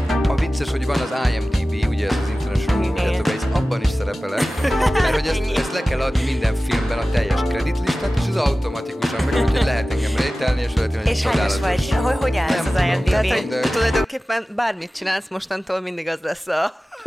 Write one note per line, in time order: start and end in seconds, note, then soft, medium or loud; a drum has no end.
0.09 0.22 C2 loud
0.09 2.65 A#3 medium
0.09 2.65 D4 medium
0.09 2.65 D#4 medium
0.09 2.66 G4 medium
0.09 closed hi-hat medium
0.09 high conga medium
0.24 0.36 A#1 loud
0.24 kick loud
0.24 closed hi-hat soft
0.24 high conga medium
0.38 0.62 C2 loud
0.38 kick loud
0.38 closed hi-hat medium
0.38 muted conga medium
0.53 closed hi-hat medium
0.67 1.04 C2 medium
0.67 closed hi-hat medium
0.67 muted conga soft
0.83 closed hi-hat medium
0.95 snare loud
0.95 clap medium
0.95 high conga medium
1.11 closed hi-hat soft
1.25 1.48 A#1 medium
1.25 kick loud
1.25 closed hi-hat medium
1.25 low conga medium
1.41 closed hi-hat medium
1.54 1.77 D#2 medium
1.54 kick loud
1.54 closed hi-hat loud
1.54 muted conga soft
1.69 closed hi-hat soft
1.82 2.06 D2 loud
1.82 kick loud
1.82 closed hi-hat medium
1.82 muted conga soft
1.98 closed hi-hat soft
2.11 2.42 C2 medium
2.11 snare loud
2.11 clap medium
2.11 high conga medium
2.27 closed hi-hat soft
2.40 2.64 A#1 medium
2.40 closed hi-hat medium
2.40 high conga medium
2.55 kick medium
2.55 closed hi-hat soft
2.55 high conga medium
2.68 2.93 C2 loud
2.68 4.66 A#3 medium
2.68 4.67 D4 medium
2.68 4.67 E4 medium
2.68 4.67 A4 medium
2.68 kick loud
2.68 closed hi-hat medium
2.68 muted conga medium
2.84 closed hi-hat medium
2.98 3.22 C2 loud
2.98 closed hi-hat medium
2.98 muted conga soft
3.13 closed hi-hat medium
3.26 snare loud
3.26 clap medium
3.26 high conga medium
3.42 3.53 C2 loud
3.42 closed hi-hat soft
3.55 3.79 C3 loud
3.55 kick medium
3.55 closed hi-hat medium
3.55 low conga medium
3.72 closed hi-hat medium
3.84 4.08 C2 medium
3.84 kick loud
3.84 closed hi-hat loud
3.84 muted conga soft
3.84 low conga medium
4.00 closed hi-hat soft
4.13 closed hi-hat medium
4.13 muted conga soft
4.29 closed hi-hat soft
4.41 snare loud
4.41 clap loud
4.41 high conga medium
4.57 4.68 D2 medium
4.57 closed hi-hat soft
4.70 4.83 F1 loud
4.70 7.26 C4 medium
4.70 7.26 D#4 medium
4.70 7.27 G4 medium
4.70 7.27 A4 medium
4.70 closed hi-hat medium
4.70 high conga medium
4.86 4.97 G1 loud
4.86 kick medium
4.86 closed hi-hat soft
4.86 high conga medium
5.00 5.23 F1 loud
5.00 kick loud
5.00 closed hi-hat medium
5.00 muted conga medium
5.15 closed hi-hat medium
5.29 5.65 F1 medium
5.29 closed hi-hat medium
5.29 muted conga soft
5.44 closed hi-hat medium
5.57 snare loud
5.57 clap medium
5.57 high conga medium
5.73 closed hi-hat medium
5.86 6.10 F1 medium
5.86 kick medium
5.86 closed hi-hat medium
5.86 low conga medium
6.02 closed hi-hat medium
6.15 6.39 C2 loud
6.15 kick loud
6.15 closed hi-hat loud
6.31 closed hi-hat soft
6.44 6.68 A1 loud
6.44 kick medium
6.44 closed hi-hat medium
6.44 muted conga soft
6.60 closed hi-hat soft
6.72 6.96 G1 medium
6.72 snare loud
6.72 clap medium
6.72 high conga medium
6.89 closed hi-hat soft
7.02 7.25 A1 medium
7.02 open hi-hat medium
7.17 kick loud
7.17 closed hi-hat soft
7.17 high conga medium
7.30 7.54 A#1 loud
7.30 9.28 C4 medium
7.30 9.28 D4 medium
7.30 9.29 F4 medium
7.30 7.38 G#4 medium
7.30 kick loud
7.30 closed hi-hat medium
7.30 muted conga medium
7.38 9.32 A4 medium
7.46 closed hi-hat medium
7.59 7.83 A#1 loud
7.59 closed hi-hat medium
7.59 muted conga soft
7.75 closed hi-hat medium
7.88 snare loud
7.88 clap medium
7.88 high conga medium
8.04 8.15 A#1 medium
8.04 closed hi-hat soft
8.17 8.41 A#2 loud
8.17 kick loud
8.17 closed hi-hat medium
8.17 low conga medium
8.33 closed hi-hat medium
8.46 8.70 A#1 medium
8.46 kick loud
8.46 closed hi-hat loud
8.46 muted conga soft
8.46 low conga medium
8.62 closed hi-hat soft
8.75 closed hi-hat medium
8.75 muted conga soft
8.91 closed hi-hat soft
9.03 snare loud
9.03 clap medium
9.03 high conga medium
9.19 9.30 D2 loud
9.19 closed hi-hat soft
9.32 9.45 C2 loud
9.32 11.88 A#3 medium
9.32 11.88 D4 medium
9.32 11.88 D#4 medium
9.32 11.88 G4 medium
9.32 closed hi-hat medium
9.32 high conga soft
9.48 9.59 A#1 loud
9.48 kick medium
9.48 closed hi-hat soft
9.48 high conga medium
9.61 9.85 C2 loud
9.61 kick loud
9.61 closed hi-hat medium
9.61 muted conga medium
9.76 closed hi-hat medium
9.90 10.27 C2 loud
9.90 closed hi-hat medium
9.90 muted conga soft
10.06 closed hi-hat medium
10.19 snare loud
10.19 clap loud
10.19 high conga medium
10.35 closed hi-hat soft
10.48 10.71 A#1 loud
10.48 kick loud
10.48 closed hi-hat medium
10.48 low conga medium
10.64 closed hi-hat medium
10.77 11.00 D#2 medium
10.77 kick loud
10.77 closed hi-hat loud
10.77 muted conga soft
10.92 closed hi-hat soft
11.06 11.29 D2 loud
11.06 kick medium
11.06 closed hi-hat medium
11.06 muted conga soft
11.21 closed hi-hat soft
11.34 11.65 C2 medium
11.34 snare loud
11.34 clap medium
11.34 high conga medium
11.50 closed hi-hat soft
11.63 11.87 A#1 medium
11.63 closed hi-hat medium
11.63 high conga medium
11.78 kick loud
11.78 closed hi-hat soft
11.78 high conga medium
11.91 12.16 C2 loud
11.91 13.90 A#3 medium
11.91 13.90 D4 medium
11.91 13.90 E4 medium
11.91 13.90 A4 medium
11.91 kick loud
11.91 closed hi-hat medium
11.91 muted conga medium
12.07 closed hi-hat medium
12.21 12.45 C2 loud
12.21 closed hi-hat medium
12.21 muted conga soft
12.37 closed hi-hat soft
12.49 snare loud
12.49 clap loud
12.49 high conga medium
12.65 12.77 C2 loud
12.65 closed hi-hat medium
12.78 13.02 C3 loud
12.78 kick loud
12.78 closed hi-hat medium
12.78 low conga medium
12.94 closed hi-hat medium
13.07 13.31 C2 loud
13.07 kick loud
13.07 closed hi-hat loud
13.07 low conga medium
13.23 closed hi-hat soft
13.36 closed hi-hat medium
13.36 muted conga soft
13.52 closed hi-hat soft
13.64 snare loud
13.64 clap medium
13.64 high conga medium
13.80 13.92 D2 loud
13.80 closed hi-hat soft
13.93 14.04 F1 loud
13.93 14.04 C4 medium
13.93 14.04 D#4 medium
13.93 14.04 G4 medium
13.93 14.04 A4 medium
13.93 closed hi-hat medium
13.93 high conga medium